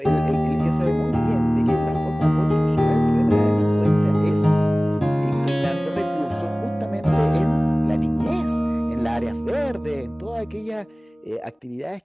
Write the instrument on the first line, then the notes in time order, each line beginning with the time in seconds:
steel-string acoustic guitar
0.05 D#2 G4
0.33 G4
0.59 D#3
0.86 G#4
1.13 A#2 G4
1.67 D#2 G4
1.95 G4
2.21 D#3
2.50 G#4
2.77 A#2 G4
3.31 G#2 G#4
3.58 D#4
3.85 D#3
4.15 G#4
4.43 D#3 D#4
5.01 C#3 F4
5.32 A#3
5.47 C#4
5.63 F3
5.96 F4
6.30 G#2 C#4
7.04 D#2 D#3 A#3
7.09 D#4 G4
8.20 A#4
8.26 D#5